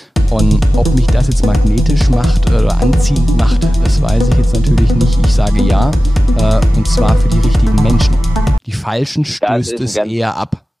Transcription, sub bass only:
0, 0, Header, 1, 2, 480
1, 0, Start_track
1, 0, Tempo, 461538
1, 168, Time_signature, 4, 2, 24, 8
1, 8921, End_track
2, 0, Start_track
2, 0, Title_t, "Sub bass"
2, 0, Program_c, 0, 38
2, 292, Note_on_c, 0, 28, 72
2, 402, Note_off_c, 0, 28, 0
2, 408, Note_on_c, 0, 28, 93
2, 526, Note_off_c, 0, 28, 0
2, 532, Note_on_c, 0, 28, 73
2, 646, Note_off_c, 0, 28, 0
2, 889, Note_on_c, 0, 28, 100
2, 1005, Note_off_c, 0, 28, 0
2, 1012, Note_on_c, 0, 28, 82
2, 1126, Note_off_c, 0, 28, 0
2, 1252, Note_on_c, 0, 28, 75
2, 1362, Note_off_c, 0, 28, 0
2, 1368, Note_on_c, 0, 28, 97
2, 1485, Note_off_c, 0, 28, 0
2, 1492, Note_on_c, 0, 28, 85
2, 1606, Note_off_c, 0, 28, 0
2, 1848, Note_on_c, 0, 28, 101
2, 1965, Note_off_c, 0, 28, 0
2, 1972, Note_on_c, 0, 28, 74
2, 2086, Note_off_c, 0, 28, 0
2, 2212, Note_on_c, 0, 28, 72
2, 2322, Note_off_c, 0, 28, 0
2, 2328, Note_on_c, 0, 28, 93
2, 2445, Note_off_c, 0, 28, 0
2, 2452, Note_on_c, 0, 28, 79
2, 2566, Note_off_c, 0, 28, 0
2, 2808, Note_on_c, 0, 28, 95
2, 2926, Note_off_c, 0, 28, 0
2, 2932, Note_on_c, 0, 28, 77
2, 3046, Note_off_c, 0, 28, 0
2, 3171, Note_on_c, 0, 28, 75
2, 3282, Note_off_c, 0, 28, 0
2, 3288, Note_on_c, 0, 28, 98
2, 3406, Note_off_c, 0, 28, 0
2, 3412, Note_on_c, 0, 28, 84
2, 3526, Note_off_c, 0, 28, 0
2, 3768, Note_on_c, 0, 28, 96
2, 3886, Note_off_c, 0, 28, 0
2, 3892, Note_on_c, 0, 28, 76
2, 4006, Note_off_c, 0, 28, 0
2, 4132, Note_on_c, 0, 28, 73
2, 4242, Note_off_c, 0, 28, 0
2, 4248, Note_on_c, 0, 28, 95
2, 4366, Note_off_c, 0, 28, 0
2, 4372, Note_on_c, 0, 28, 78
2, 4486, Note_off_c, 0, 28, 0
2, 4729, Note_on_c, 0, 28, 96
2, 4846, Note_off_c, 0, 28, 0
2, 4852, Note_on_c, 0, 28, 80
2, 4966, Note_off_c, 0, 28, 0
2, 5092, Note_on_c, 0, 28, 76
2, 5202, Note_off_c, 0, 28, 0
2, 5208, Note_on_c, 0, 28, 95
2, 5326, Note_off_c, 0, 28, 0
2, 5332, Note_on_c, 0, 28, 86
2, 5446, Note_off_c, 0, 28, 0
2, 5688, Note_on_c, 0, 28, 98
2, 5806, Note_off_c, 0, 28, 0
2, 5812, Note_on_c, 0, 28, 74
2, 5926, Note_off_c, 0, 28, 0
2, 6052, Note_on_c, 0, 28, 75
2, 6162, Note_off_c, 0, 28, 0
2, 6168, Note_on_c, 0, 28, 96
2, 6286, Note_off_c, 0, 28, 0
2, 6292, Note_on_c, 0, 28, 74
2, 6406, Note_off_c, 0, 28, 0
2, 6648, Note_on_c, 0, 28, 100
2, 6766, Note_off_c, 0, 28, 0
2, 6772, Note_on_c, 0, 28, 81
2, 6886, Note_off_c, 0, 28, 0
2, 7013, Note_on_c, 0, 28, 76
2, 7122, Note_off_c, 0, 28, 0
2, 7128, Note_on_c, 0, 28, 96
2, 7246, Note_off_c, 0, 28, 0
2, 7252, Note_on_c, 0, 28, 85
2, 7366, Note_off_c, 0, 28, 0
2, 7608, Note_on_c, 0, 28, 97
2, 7726, Note_off_c, 0, 28, 0
2, 7732, Note_on_c, 0, 28, 78
2, 7846, Note_off_c, 0, 28, 0
2, 7972, Note_on_c, 0, 26, 78
2, 8082, Note_off_c, 0, 26, 0
2, 8089, Note_on_c, 0, 26, 92
2, 8206, Note_off_c, 0, 26, 0
2, 8213, Note_on_c, 0, 26, 80
2, 8327, Note_off_c, 0, 26, 0
2, 8569, Note_on_c, 0, 26, 101
2, 8687, Note_off_c, 0, 26, 0
2, 8693, Note_on_c, 0, 26, 83
2, 8807, Note_off_c, 0, 26, 0
2, 8921, End_track
0, 0, End_of_file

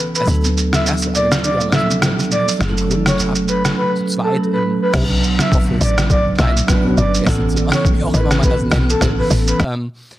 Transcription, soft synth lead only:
0, 0, Header, 1, 2, 480
1, 0, Start_track
1, 0, Key_signature, 2, "minor"
1, 0, Tempo, 582524
1, 227, Time_signature, 4, 2, 24, 8
1, 7948, End_track
2, 0, Start_track
2, 0, Title_t, "Soft synth lead"
2, 0, Program_c, 0, 80
2, 130, Note_on_c, 0, 71, 81
2, 214, Note_off_c, 0, 71, 0
2, 610, Note_on_c, 0, 76, 80
2, 694, Note_off_c, 0, 76, 0
2, 950, Note_on_c, 0, 74, 78
2, 1067, Note_off_c, 0, 74, 0
2, 1189, Note_on_c, 0, 74, 80
2, 1307, Note_off_c, 0, 74, 0
2, 1429, Note_on_c, 0, 76, 73
2, 1547, Note_off_c, 0, 76, 0
2, 1911, Note_on_c, 0, 74, 84
2, 2028, Note_off_c, 0, 74, 0
2, 2530, Note_on_c, 0, 73, 80
2, 2614, Note_off_c, 0, 73, 0
2, 2871, Note_on_c, 0, 71, 76
2, 2988, Note_off_c, 0, 71, 0
2, 3110, Note_on_c, 0, 71, 81
2, 3227, Note_off_c, 0, 71, 0
2, 3489, Note_on_c, 0, 69, 77
2, 3574, Note_off_c, 0, 69, 0
2, 3730, Note_on_c, 0, 71, 87
2, 3814, Note_off_c, 0, 71, 0
2, 3972, Note_on_c, 0, 71, 77
2, 4055, Note_off_c, 0, 71, 0
2, 4451, Note_on_c, 0, 76, 83
2, 4535, Note_off_c, 0, 76, 0
2, 4792, Note_on_c, 0, 74, 75
2, 4908, Note_off_c, 0, 74, 0
2, 5033, Note_on_c, 0, 74, 82
2, 5149, Note_off_c, 0, 74, 0
2, 5271, Note_on_c, 0, 76, 77
2, 5388, Note_off_c, 0, 76, 0
2, 5753, Note_on_c, 0, 74, 91
2, 5869, Note_off_c, 0, 74, 0
2, 6371, Note_on_c, 0, 73, 85
2, 6455, Note_off_c, 0, 73, 0
2, 6711, Note_on_c, 0, 71, 71
2, 6828, Note_off_c, 0, 71, 0
2, 6951, Note_on_c, 0, 71, 86
2, 7068, Note_off_c, 0, 71, 0
2, 7330, Note_on_c, 0, 69, 76
2, 7414, Note_off_c, 0, 69, 0
2, 7571, Note_on_c, 0, 71, 85
2, 7655, Note_off_c, 0, 71, 0
2, 7810, Note_on_c, 0, 71, 80
2, 7894, Note_off_c, 0, 71, 0
2, 7948, End_track
0, 0, End_of_file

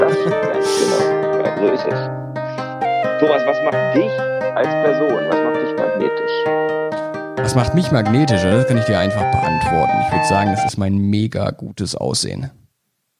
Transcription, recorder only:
0, 0, Header, 1, 2, 480
1, 0, Start_track
1, 0, Tempo, 456274
1, 2002, Time_signature, 12, 3, 24, 8
1, 11245, End_track
2, 0, Start_track
2, 0, Title_t, "Recorder"
2, 0, Program_c, 0, 74
2, 0, Note_on_c, 0, 67, 80
2, 336, Note_on_c, 0, 69, 75
2, 351, Note_off_c, 0, 67, 0
2, 562, Note_off_c, 0, 69, 0
2, 568, Note_on_c, 0, 67, 71
2, 1482, Note_off_c, 0, 67, 0
2, 2957, Note_on_c, 0, 79, 83
2, 2997, Note_on_c, 0, 77, 90
2, 3008, Note_off_c, 0, 79, 0
2, 3187, Note_on_c, 0, 75, 99
2, 3202, Note_off_c, 0, 77, 0
2, 3912, Note_off_c, 0, 75, 0
2, 3919, Note_on_c, 0, 75, 96
2, 4165, Note_on_c, 0, 72, 85
2, 4181, Note_off_c, 0, 75, 0
2, 4641, Note_off_c, 0, 72, 0
2, 4652, Note_on_c, 0, 72, 84
2, 4715, Note_off_c, 0, 72, 0
2, 4877, Note_on_c, 0, 75, 92
2, 5373, Note_off_c, 0, 75, 0
2, 5373, Note_on_c, 0, 75, 76
2, 5411, Note_on_c, 0, 74, 83
2, 5421, Note_off_c, 0, 75, 0
2, 5603, Note_on_c, 0, 70, 76
2, 5618, Note_off_c, 0, 74, 0
2, 6084, Note_on_c, 0, 72, 74
2, 6100, Note_off_c, 0, 70, 0
2, 6317, Note_off_c, 0, 72, 0
2, 6323, Note_on_c, 0, 70, 71
2, 7238, Note_off_c, 0, 70, 0
2, 8719, Note_on_c, 0, 74, 79
2, 8966, Note_on_c, 0, 72, 74
2, 8982, Note_off_c, 0, 74, 0
2, 9202, Note_on_c, 0, 75, 88
2, 9218, Note_off_c, 0, 72, 0
2, 9687, Note_on_c, 0, 79, 97
2, 9703, Note_off_c, 0, 75, 0
2, 9928, Note_on_c, 0, 81, 101
2, 9943, Note_off_c, 0, 79, 0
2, 10171, Note_on_c, 0, 79, 93
2, 10187, Note_off_c, 0, 81, 0
2, 10629, Note_off_c, 0, 79, 0
2, 10635, Note_on_c, 0, 81, 102
2, 10975, Note_off_c, 0, 81, 0
2, 11012, Note_on_c, 0, 79, 81
2, 11064, Note_off_c, 0, 79, 0
2, 11111, Note_on_c, 0, 79, 104
2, 11245, Note_off_c, 0, 79, 0
2, 11245, End_track
0, 0, End_of_file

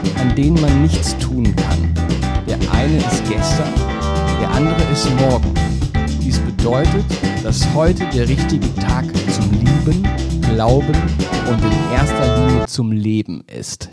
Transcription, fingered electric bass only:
0, 0, Header, 1, 3, 480
1, 0, Start_track
1, 0, Tempo, 513259
1, 636, Time_signature, 4, 2, 24, 8
1, 11833, End_track
2, 0, Start_track
2, 0, Title_t, "Fingered electric bass"
2, 0, Program_c, 0, 33
2, 29, Note_on_c, 0, 43, 73
2, 245, Note_off_c, 0, 43, 0
2, 403, Note_on_c, 0, 36, 82
2, 507, Note_off_c, 0, 36, 0
2, 639, Note_on_c, 0, 40, 83
2, 986, Note_off_c, 0, 40, 0
2, 986, Note_on_c, 0, 36, 82
2, 1308, Note_off_c, 0, 36, 0
2, 1356, Note_on_c, 0, 35, 77
2, 1596, Note_off_c, 0, 35, 0
2, 1596, Note_on_c, 0, 40, 89
2, 1916, Note_off_c, 0, 40, 0
2, 1953, Note_on_c, 0, 36, 77
2, 2168, Note_off_c, 0, 36, 0
2, 2314, Note_on_c, 0, 35, 79
2, 2528, Note_off_c, 0, 35, 0
2, 2556, Note_on_c, 0, 38, 105
2, 2769, Note_off_c, 0, 38, 0
2, 2909, Note_on_c, 0, 33, 81
2, 3019, Note_off_c, 0, 33, 0
2, 3157, Note_on_c, 0, 50, 79
2, 3370, Note_off_c, 0, 50, 0
2, 3518, Note_on_c, 0, 36, 110
2, 3625, Note_off_c, 0, 36, 0
2, 3742, Note_on_c, 0, 38, 94
2, 4068, Note_off_c, 0, 38, 0
2, 4105, Note_on_c, 0, 33, 86
2, 4217, Note_off_c, 0, 33, 0
2, 4349, Note_on_c, 0, 33, 75
2, 4566, Note_off_c, 0, 33, 0
2, 4709, Note_on_c, 0, 33, 88
2, 4945, Note_off_c, 0, 33, 0
2, 4945, Note_on_c, 0, 38, 94
2, 5270, Note_off_c, 0, 38, 0
2, 5317, Note_on_c, 0, 36, 86
2, 5423, Note_off_c, 0, 36, 0
2, 5556, Note_on_c, 0, 38, 82
2, 5874, Note_off_c, 0, 38, 0
2, 5901, Note_on_c, 0, 38, 108
2, 6016, Note_off_c, 0, 38, 0
2, 6158, Note_on_c, 0, 33, 85
2, 6265, Note_off_c, 0, 33, 0
2, 6400, Note_on_c, 0, 36, 105
2, 6611, Note_off_c, 0, 36, 0
2, 6759, Note_on_c, 0, 43, 88
2, 6864, Note_off_c, 0, 43, 0
2, 6999, Note_on_c, 0, 48, 82
2, 7210, Note_off_c, 0, 48, 0
2, 7359, Note_on_c, 0, 35, 113
2, 7465, Note_off_c, 0, 35, 0
2, 7594, Note_on_c, 0, 36, 100
2, 7914, Note_off_c, 0, 36, 0
2, 7954, Note_on_c, 0, 43, 91
2, 8061, Note_off_c, 0, 43, 0
2, 8194, Note_on_c, 0, 43, 77
2, 8408, Note_off_c, 0, 43, 0
2, 8554, Note_on_c, 0, 43, 84
2, 8802, Note_on_c, 0, 36, 103
2, 8816, Note_off_c, 0, 43, 0
2, 9118, Note_off_c, 0, 36, 0
2, 9144, Note_on_c, 0, 35, 89
2, 9256, Note_off_c, 0, 35, 0
2, 9393, Note_on_c, 0, 36, 80
2, 9712, Note_off_c, 0, 36, 0
2, 9754, Note_on_c, 0, 36, 102
2, 9862, Note_off_c, 0, 36, 0
2, 9989, Note_on_c, 0, 36, 84
2, 10100, Note_off_c, 0, 36, 0
2, 10229, Note_on_c, 0, 38, 98
2, 10444, Note_off_c, 0, 38, 0
2, 10590, Note_on_c, 0, 33, 79
2, 10699, Note_off_c, 0, 33, 0
2, 10833, Note_on_c, 0, 50, 85
2, 11047, Note_off_c, 0, 50, 0
2, 11196, Note_on_c, 0, 36, 102
2, 11303, Note_off_c, 0, 36, 0
2, 11433, Note_on_c, 0, 38, 94
2, 11754, Note_off_c, 0, 38, 0
2, 11800, Note_on_c, 0, 33, 90
2, 11833, Note_off_c, 0, 33, 0
2, 11833, End_track
3, 0, Start_track
3, 0, Title_t, "Muted fingered electric bass strokes"
3, 3634, Note_on_c, 9, 29, 35
3, 3727, Note_off_c, 9, 29, 0
3, 11319, Note_on_c, 9, 29, 35
3, 11413, Note_off_c, 9, 29, 0
3, 11833, End_track
0, 0, End_of_file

